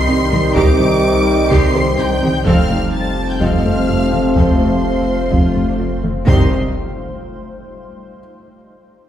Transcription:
Already playing: C2 C3 D#3 G3 D#4 C5 D#5 G5 C6 C7
0.07 C2 C4 D#4 G4
0.31 C2 D#3 D#4 G4, taiko mid
0.55 C2 C3 D#4 G4 D6 D7, taiko
0.79 C2 D#3 D#4 G4
1.50 C2 C3 D#4 G4 C6 C7, taiko
1.74 C2 D#3 D#4 G4 C5
1.98 C2 C4 D#4 G4 G5 G6
2.21 C2 D#3 D#4 G4, taiko mid
2.45 F1 F2 C3 F3 A3 C4 F4 A4 C5 F5 F6, taiko
2.70 F1 F2 A3 C4 A4
2.92 A5 A6
3.28 G5 G6
3.40 F1 F2 F3 C4 A4 D#5 F5 F6, taiko
3.65 F1 F2 A3 C4 A4
3.88 F1 F2 C4 F4 A4
4.12 F1 F2 A3 C4 A4, taiko mid
4.36 F1 F2 F3 C4 A4 C5 C6, taiko
4.60 F1 F2 A3 C4 A4
4.84 C4
5.31 F1 F2 F3 F4 F5, taiko
5.55 F1 F2 A3
5.69 D4
5.79 F1 F2 C4 F4
6.03 F1 F2 A3, taiko mid
6.26 C2 C3 D#3 G3 C4 D#4 G4 C5 C6, taiko low, impact

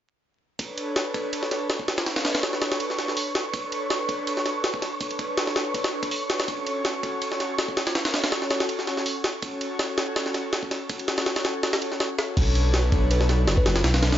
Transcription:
0.59 D4 A4 B4 C#5 C#6, kick, ride
0.78 ride
0.96 snare, ride
1.14 D4 A4 B4 C#5, kick, ride
1.33 ride
1.43 snare
1.51 D4 A4 B4 C#5, snare, ride
1.70 snare, ride
1.79 kick
1.88 snare, ride
1.98 snare, ride
2.06 D4 A4 B4 C#5, snare, ride
2.16 snare, ride
2.25 snare, ride
2.35 snare, ride
2.43 snare, ride
2.53 snare
2.62 D4 A4 B4 C#5, snare, ride
2.72 snare, ride
2.80 ride
2.90 snare
2.98 D4 A4 B4 C#5, snare, ride
3.08 snare
3.17 open hi-hat
3.35 snare, ride
3.54 D4 A4 B4 C#5, kick, ride
3.72 ride
3.90 snare, ride
4.09 D4 A4 B4 C#5, kick, ride
4.27 ride
4.37 snare
4.46 D4 A4 B4 C#5, snare, ride
4.64 snare, ride
4.74 kick
4.82 snare, ride
5.01 D4 A4 B4 C#5, kick, ride
5.11 ride
5.19 kick, ride
5.38 snare, ride
5.47 snare
5.56 D4 A4 B4 C#5, snare, ride
5.74 kick, ride
5.84 snare, ride
5.93 D4 A4 B4 C#5
6.03 kick, ride
6.11 open hi-hat
6.30 D4 A4 B4 C#5, snare, ride
6.40 snare, ride
6.48 C#4 F#4 A4 C#5, kick, ride
6.67 ride
6.85 snare, ride
7.03 C#4 F#4 A4 C#5, kick, ride
7.22 ride
7.32 snare
7.40 C#4 F#4 A4 C#5, snare, ride
7.58 snare, ride
7.68 kick
7.77 snare, ride
7.87 snare, ride
7.95 C#4 F#4 A4 C#5, snare, ride
8.05 snare, ride
8.14 snare, ride
8.24 snare, ride
8.32 snare, ride
8.42 snare
8.51 C#4 F#4 A4 C#5, snare, ride
8.60 snare, ride
8.69 ride
8.79 snare
8.87 C#4 F#4 A4 C#5, snare, ride
8.97 snare
9.06 open hi-hat
9.24 snare, ride
9.42 C#4 F#4 A4 C#5, kick, ride
9.61 ride
9.79 snare, ride
9.98 C#4 F#4 A4 C#5, snare, ride
10.16 snare, ride
10.26 snare
10.34 C#4 F#4 A4 C#5, snare, ride
10.53 snare, ride
10.63 kick
10.71 snare, ride
10.89 C#4 F#4 A4 C#5, kick, ride
10.99 ride
11.08 snare, ride
11.18 snare, ride
11.26 snare, ride
11.36 snare, ride
11.45 C#4 F#4 A4 C#5, snare, ride
11.63 snare, ride
11.73 snare, ride
11.82 C#4 F#4 A4 C#5, ride
11.92 snare
12.00 snare, ride
12.18 C#4 F#4 A4 C#5, snare, ride
12.37 B1 D4 A4 B4 C#5, kick, crash, ride
12.55 ride
12.74 snare, ride
12.92 B1 D4 A4 B4 C#5, kick, ride
13.11 B4, ride
13.21 snare
13.29 D4 A4 B4 C#5, snare, ride
13.47 F#1, snare, ride
13.57 B4, kick
13.66 F#1, snare, ride
13.76 snare, ride
13.84 B1 D4 A4 B4 C#5, snare, ride
13.94 snare, ride
14.03 snare, ride
14.12 snare, ride

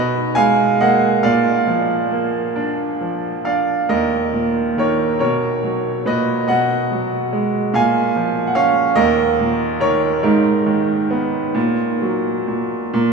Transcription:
Already playing: B2 B4 D#5
0.35 G#3 F5 G#5
0.81 A#3 D#5 F#5
1.23 A#2 D5 F5
1.67 F3
2.11 A#3
2.56 D4
3.01 F3
3.45 D4 D5 F5
3.89 D#2 A#4 D#5
4.33 A#2
4.77 D#3 A#4 C#5
5.19 B2 A#4 C#5
5.63 F#3
6.06 A#2 B4 D#5
6.48 B2 D#5 F#5
6.91 F#3
7.33 G#3
7.74 A#2 F5 G#5
8.16 F3
8.47 F#5
8.55 C#4 C#5 F5
8.96 D#2 A#4 D#5
9.39 A#2
9.80 D#3 A#4 C#5
10.23 G#2 D#4 A#4
10.66 D#3
11.10 B3
11.55 A#2
12.02 F#3
12.48 A#2
12.94 A#2

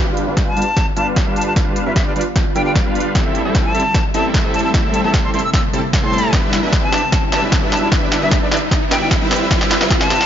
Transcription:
Already playing: G1 D3 G3 B3 D4 F4 B4 F5, riser
0.17 closed hi-hat
0.27 G1 G3 D4 F4 B4 F5
0.37 kick, snare, closed hi-hat
0.47 A5
0.57 G1 G3 D4 F4 B4 F5, closed hi-hat
0.62 closed hi-hat
0.77 kick, snare, closed hi-hat
0.96 G1 G3 D4 F4 B4 F5 A5, closed hi-hat
1.16 kick, snare, closed hi-hat
1.27 G1 G3 D4 F4 B4 F5
1.36 A5, closed hi-hat
1.41 closed hi-hat
1.47 A5
1.56 G3 D4 F4 B4 F5, kick, snare, closed hi-hat
1.76 closed hi-hat
1.86 G1 G3 D4 F4 B4 E5 F5
1.96 E5, kick, snare, closed hi-hat
2.06 D5
2.16 G1 G3 D4 F4 B4 D5 F5, closed hi-hat
2.21 closed hi-hat
2.36 kick, snare, closed hi-hat
2.55 G1 G3 D4 F4 B4 F5 G5, closed hi-hat
2.66 G5
2.75 kick, snare, closed hi-hat
2.85 G1 G3 D4 F4 B4 F5
2.95 closed hi-hat
3.00 closed hi-hat
3.15 A1 C3 G3 A3 C4 E4 A4 E5, kick, snare, closed hi-hat
3.35 closed hi-hat
3.45 A1 G3 C4 E4 A4 E5
3.55 kick, snare, closed hi-hat
3.65 A5
3.75 A1 G3 C4 E4 A4 E5, closed hi-hat
3.80 closed hi-hat
3.94 kick, snare, closed hi-hat
4.14 A1 G3 C4 E4 A4 E5 A5, closed hi-hat
4.34 kick, snare, closed hi-hat
4.44 A1 G3 C4 E4 A4 E5
4.54 A5, closed hi-hat
4.59 closed hi-hat
4.64 A5
4.74 A1 G3 C4 E4 A4 E5, kick, snare, closed hi-hat
4.94 A5, closed hi-hat
5.04 A1 G3 C4 E4 A4 E5 A5
5.14 kick, snare, closed hi-hat
5.24 C6
5.34 A1 G3 C4 E4 A4 E5 C6, closed hi-hat
5.39 closed hi-hat
5.44 E6
5.54 E6, kick, snare, closed hi-hat
5.73 A1 G3 C4 E4 A4 A5, closed hi-hat
5.93 kick, snare, closed hi-hat
6.03 A2 G3 C4 E4 A4 A5 C6
6.13 closed hi-hat
6.18 closed hi-hat
6.33 D3 G3 B3 D4 E4 B4 E5, kick, snare, closed hi-hat
6.53 snare, closed hi-hat
6.63 B1 G3 D4 E4 B4 E5
6.73 kick, snare, closed hi-hat
6.83 A5
6.92 B1 G3 D4 E4 B4 E5, snare, closed hi-hat
6.98 closed hi-hat
7.12 kick, snare, closed hi-hat
7.32 B1 G3 D4 E4 B4 E5 A5, snare, closed hi-hat
7.52 kick, snare, closed hi-hat
7.62 B1 G3 D4 E4 B4 E5
7.72 A5, snare, closed hi-hat
7.77 closed hi-hat
7.82 A5
7.92 G3 D4 E4 B4 E5, kick, snare, closed hi-hat
8.12 snare, closed hi-hat
8.22 B1 G3 D4 E4 B4 E5
8.31 E5, kick, snare, closed hi-hat
8.42 D5
8.51 B1 G3 D4 E4 B4 D5 E5, snare, closed hi-hat
8.57 closed hi-hat
8.71 kick, snare, closed hi-hat
8.91 B1 G3 D4 E4 B4 E5 G5, snare, closed hi-hat
9.01 G5
9.11 kick, snare, closed hi-hat
9.21 C2 G3 C4 E4 B4 E5
9.31 C3 G3, snare, open hi-hat
9.36 closed hi-hat
9.51 C2 G3 C4 E4 B4 E5, kick, snare, closed hi-hat
9.61 snare
9.71 snare, closed hi-hat
9.81 C2 G3 C4 E4 B4 E5, snare
9.90 kick, snare, closed hi-hat
10.01 A5, snare
10.10 C2 G3 C4 E4 B4 E5, snare, closed hi-hat
10.16 closed hi-hat
10.21 snare

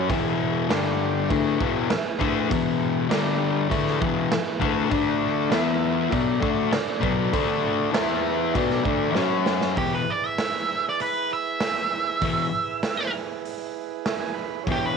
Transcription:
0.10 E2 B2 E3 E4 G#4 B4, kick, crash
0.69 G2 D3 G3 D4 G4 D5, snare, crash
1.29 D3 A3 D4 E4 G#4 B4, kick, crash
1.58 E2 B2 E3, kick
1.90 muted distorted electric guitar stroke, snare, crash
2.19 D3 A3 D4, kick
2.50 E2 B2 E3, kick, crash
3.09 G2 D3 G3 D4 G4 D5, snare, crash
3.69 D3 A3 D4 E4 G#4 B4, kick, crash
3.87 snare
4.00 E2 B2 E3, kick
4.31 muted distorted electric guitar stroke, snare, crash
4.60 D3 A3 D4, kick
4.90 D3 A3 D4, kick, crash
4.94 D4 A4 D5
5.50 E3 B3 E4 B4 E5, snare, crash
6.11 B2 F#3 B3 D4 A4 D5, kick, crash
6.41 D3 A3 D4, kick
6.73 muted distorted electric guitar stroke, snare, crash
7.00 B2 F#3 B3, kick
7.33 D3 A3 D4, kick, crash
7.92 E3 B3 E4 B4 E5, snare, crash
8.55 B2 F#3 B3 D4 D5, kick, crash
8.59 A4
8.70 snare
8.84 D3 A3 D4, kick
9.15 F#3 C#4 F#4 C#5, snare
9.46 snare
9.61 snare
9.76 E2 B2 E3 E4 G4 G#4, kick, open hi-hat
9.80 B4
9.95 B4
10.10 D5
10.26 E5
10.38 snare, open hi-hat
10.89 D5
11.00 B4, open hi-hat
11.33 E5
11.60 snare, open hi-hat
12.22 E2 B2 E3, kick, open hi-hat
12.83 snare, open hi-hat
13.45 open hi-hat
14.06 E5, snare, open hi-hat
14.20 G#5
14.34 B5
14.61 E4 G#4 C#5
14.67 E2 B2 E3, kick, open hi-hat
14.72 G4
14.86 B4

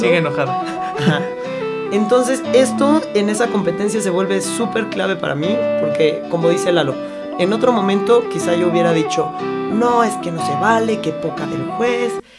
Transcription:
Already playing: G3 B3 D4 G4 B4
0.27 B3 D4 G4
0.45 E3 F#3 B3 E4 F#4
0.61 E4
0.77 F#4
0.95 F#3 B3 E4 F#4 A4
1.11 B4
1.27 B3 E4 F#4
1.36 B4
1.44 C3 E3 G3 C4 E4 C5
1.61 A4
1.86 G4
1.94 E3 G3 C4 E4 F#4
2.25 G3 C4 E4
2.44 D2 A2 D3 A3 D4 E4
2.57 G4
2.62 F#4
2.77 E4
2.93 D3 A3 D4 E4
3.25 D3 A3 D4 E4
3.37 F#4
3.44 G3 B3 D4 G4
3.62 G4
3.86 A4
3.93 G3 B3 D4 G4 B4
4.26 B3 D4 G4
4.42 C3 E3 G3 C4 E4
4.61 F#4
4.76 E4
4.92 E3 G3 C4 D4 E4
5.42 D2 A2 D3 A3 D4 F#4
5.91 D3 A3 D4 F#4
6.23 D3 A3 D4 F#4
6.41 G3 B3 D4 G4
6.75 E4
6.90 G3 B3 D4 G4
7.09 D4
7.22 B3 D4 G4
7.33 F#4
7.39 C3 E3 G3 C4 E4 G4
7.74 F#4
7.90 E3 G3 C4 G4
8.08 A4
8.22 G3 C4 G4
8.39 D2 A2 E3 A3 D4 E4 F#4
8.72 F#4
8.88 E3 A3 D4 F#4 A4
9.06 F#4
9.31 F#4
9.38 C3 E3 G3 C4 E4 G4
9.71 E4
9.88 E3 G3 C4 E4 F#4
10.21 E4
10.38 A2 E3 A3 C4 E4 F#4
10.70 E4
10.88 E3 A3 C4 D4 E4
11.03 D4
11.20 A3 C4 E4
11.28 F#4
11.36 E3 G3 B3 E4
11.69 F#4
11.86 E3 G3 B3 E4 G4

